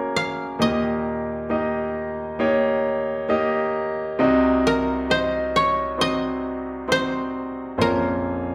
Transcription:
Already playing: grand piano F#2 C#3 A#3 C#4 F#4 A#4 C#5, koto F#5
0.16 koto F5
0.59 grand piano D#2 A#2 A#3 D#4 G4 D#5, koto D#5
1.49 grand piano A#3 D#4 G4 D#5
2.39 grand piano A#3 D#4 G4 C#5
3.29 grand piano A#3 D#4 G4 D#5
4.19 grand piano C2 C3 C4 D#4 F#4 D#5
4.67 koto A#4
5.10 grand piano D#4 F#4 D#5, koto C5
5.56 koto C#5
5.98 grand piano C4 D#4 F#4 C5, koto D#5
6.88 grand piano C4 D#4 F#4 C5
6.92 koto C5
7.77 grand piano A#1 F2 A#3 C#4 F4 C5, koto A#4

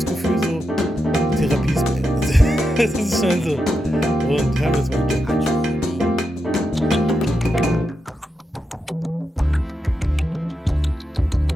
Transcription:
0.06 fingered electric bass F2, high bongo, low bongo, high conga, low timbale, maracas
0.24 upright piano A#3 C4 F4 G4, high bongo, high conga, high timbale, maracas
0.43 high bongo, high conga, high timbale, claves, maracas
0.60 high bongo, high conga, maracas
0.68 upright piano A3 D4 D#4 G4
0.78 high bongo, high conga, high timbale, low timbale, maracas
0.96 fingered electric bass D#2, high conga, maracas
1.05 upright piano A3 D4 D#4 G4
1.13 upright piano A#3 C4 F4 G4, high bongo, high conga, low conga, high timbale, claves, maracas
1.32 high bongo, high conga, high timbale, maracas
1.44 low conga
1.50 fingered electric bass C2, high bongo, low bongo, high timbale, low timbale, maracas
1.56 low conga
1.68 high bongo, low conga, high timbale, claves, maracas
1.75 upright piano A#3 C4 F4 G4
1.86 high bongo, high conga, maracas
2.03 upright piano A#3 D4 D#4 G4, high bongo, high conga, high timbale, maracas
2.22 high bongo, high conga, high timbale, low timbale, claves, maracas
2.39 fingered electric bass D#2, upright piano A#3 D4 D#4 G4, high conga, maracas
2.57 upright piano A#3 C4 F4 G4, high bongo, high conga, high timbale, maracas
2.76 high bongo, high conga, high timbale, claves, maracas
2.94 fingered electric bass F2, high bongo, low bongo, high conga, low timbale, maracas
3.12 upright piano A#3 C4 F4 G4, high bongo, high conga, high timbale, maracas
3.30 high bongo, high conga, high timbale, claves, maracas
3.49 high bongo, high conga, maracas
3.57 upright piano A3 D4 D#4 G4
3.66 high bongo, high conga, high timbale, low timbale, maracas
3.84 fingered electric bass D#2, high conga, maracas
3.93 upright piano A3 D4 D#4 G4
4.02 upright piano A#3 C4 F4 G4, high bongo, high conga, low conga, high timbale, claves, maracas
4.20 high bongo, high conga, high timbale, maracas
4.38 fingered electric bass C2, high bongo, low bongo, high conga, high timbale, low timbale, maracas
4.56 high bongo, high timbale, claves, maracas
4.65 upright piano A#3 C4 F4 G4
4.74 high bongo, high conga, maracas
4.92 upright piano A#3 D4 D#4 G4, high bongo, high conga, high timbale, maracas
5.10 high bongo, high conga, high timbale, low timbale, claves, maracas
5.28 fingered electric bass D#2, upright piano A#3 D4 D#4 G4, high conga, maracas
5.46 upright piano A#3 C4 F4 G4, high bongo, high conga, high timbale, maracas
5.64 high bongo, high conga, high timbale, claves, maracas
5.82 fingered electric bass F2, high bongo, low bongo, high conga, low timbale, maracas
6.00 upright piano A#3 C4 F4 G4, high bongo, high conga, high timbale, maracas
6.18 high bongo, high conga, high timbale, claves, maracas
6.36 high bongo, high conga, maracas
6.44 upright piano A3 D4 D#4 G4
6.54 high bongo, high conga, high timbale, low timbale, maracas
6.73 fingered electric bass D#2, high conga, maracas
6.81 upright piano A3 D4 D#4 G4
6.90 upright piano A#3 C4 F4 G4, high bongo, high conga, high timbale, claves, maracas
7.09 high bongo, high timbale, maracas
7.21 high bongo
7.27 fingered electric bass A#1, low conga, maracas
7.45 low bongo, low conga, low timbale, claves, maracas
7.54 upright piano A#3 C4 F4 G4
7.63 fingered electric bass A#1, upright piano A3 C4 D4 F4, low bongo, low conga, low timbale, claves, maracas

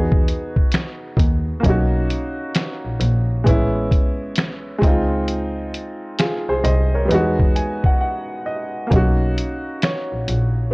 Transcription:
Already playing: double bass E2, upright piano B3 D#4 F#4 G#4, felt piano G#4
0.12 kick
0.28 closed hi-hat
0.56 kick
0.72 finger snap, snare, closed hi-hat
1.17 double bass D#2, kick, closed hi-hat
1.60 double bass B1, upright piano A#3 C#4, kick
1.64 upright piano D#4, closed hi-hat
1.69 upright piano F#4
2.10 closed hi-hat
2.55 finger snap, snare, closed hi-hat
2.85 double bass A#1
3.00 double bass A#1, closed hi-hat
3.44 double bass A1, upright piano G#3 B3 C#4, kick, closed hi-hat
3.48 upright piano E4
3.91 kick, closed hi-hat
4.36 finger snap, snare, closed hi-hat
4.78 double bass C#2, upright piano G#3 C4, kick
4.83 upright piano D#4 F4, closed hi-hat
5.28 closed hi-hat
5.74 closed hi-hat
6.19 upright piano F4 G#4, finger snap, snare, closed hi-hat
6.48 double bass C2, upright piano G#4 C5
6.64 double bass C2, upright piano C5 D#5, closed hi-hat
6.94 upright piano A#4 C#5
7.05 upright piano G3 B3
7.09 double bass E2, upright piano G#3 D#4, closed hi-hat
7.14 upright piano F#4
7.39 kick
7.56 upright piano G#5, closed hi-hat
7.84 upright piano F#5, kick
8.01 upright piano F#5
8.46 upright piano D#5
8.87 upright piano A#3 C#4
8.91 double bass B1, upright piano D#4, kick, closed hi-hat
8.96 upright piano F#4
9.38 closed hi-hat
9.82 felt piano C#5, finger snap, snare, closed hi-hat
10.12 double bass A#1
10.28 double bass A#1, closed hi-hat

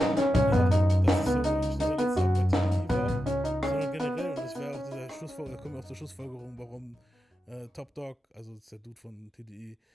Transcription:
0.00 felt piano D#4
0.17 felt piano C#4, snare, closed hi-hat
0.34 fingered electric bass C#2, felt piano C#4, kick, closed hi-hat
0.52 fingered electric bass F#2, felt piano B3, kick, closed hi-hat
0.71 felt piano D#4, closed hi-hat
0.90 closed hi-hat
1.08 felt piano D#4, snare, closed hi-hat
1.26 fingered electric bass C#2, felt piano B3, closed hi-hat
1.44 felt piano D#4, closed hi-hat
1.62 closed hi-hat
1.80 felt piano D#4, closed hi-hat
1.98 felt piano B3, closed hi-hat
2.16 fingered electric bass F#2, felt piano F#4, closed hi-hat
2.35 closed hi-hat
2.53 felt piano D#4, snare, closed hi-hat
2.72 closed hi-hat
2.89 fingered electric bass C#2, felt piano B3, kick, closed hi-hat
3.08 fingered electric bass C#2, kick, closed hi-hat
3.26 felt piano C#4, closed hi-hat
3.44 felt piano D#4, closed hi-hat
3.63 felt piano C#4, cross-stick, closed hi-hat
3.81 closed hi-hat
4.00 felt piano B3, closed hi-hat
4.18 felt piano C#4, closed hi-hat
4.36 felt piano E4, closed hi-hat
4.55 felt piano B3, closed hi-hat
4.73 felt piano C#4, closed hi-hat
4.91 felt piano E4, closed hi-hat
5.09 felt piano D#4, cross-stick, closed hi-hat
5.28 felt piano C#4, closed hi-hat
5.46 fingered electric bass C#2, felt piano C#4, kick, closed hi-hat
5.65 fingered electric bass F#2, felt piano B3, closed hi-hat
5.83 felt piano D#4, closed hi-hat
6.02 closed hi-hat
6.20 felt piano D#4, cross-stick, closed hi-hat
6.39 fingered electric bass C#2, felt piano B3, closed hi-hat
6.57 felt piano D#4, kick, closed hi-hat
6.75 kick, closed hi-hat
6.94 felt piano D#4, kick, closed hi-hat
7.12 felt piano B3, closed hi-hat
7.30 fingered electric bass F#2, felt piano F#4, closed hi-hat
7.49 closed hi-hat
7.67 felt piano D#4, cross-stick, closed hi-hat
7.86 kick
7.98 snare

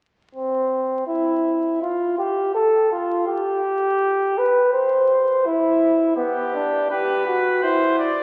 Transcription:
0.35 flugelhorn C4
1.07 flugelhorn E4
1.82 flugelhorn F4
2.18 flugelhorn G4
2.55 flugelhorn A4
2.91 flugelhorn F4
3.27 flugelhorn G4
4.38 flugelhorn B4
4.73 flugelhorn C5
5.46 flugelhorn E4
6.17 flugelhorn B3, trumpet G4
6.54 flugelhorn D4
6.90 flugelhorn G4, trumpet B4
7.27 flugelhorn F#4
7.62 flugelhorn E4, trumpet C5
7.99 trumpet D5

